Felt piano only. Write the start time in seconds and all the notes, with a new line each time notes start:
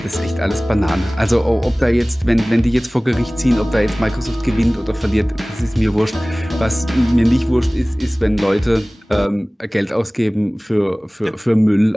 0.13 A3 B3 E4
0.49 A3 B3 E4
3.12 E3 B3 D#4
3.50 E3 B3 D#4
6.13 E3 B3 D#4
6.50 E3 B3 D#4
9.12 A3 B3 E4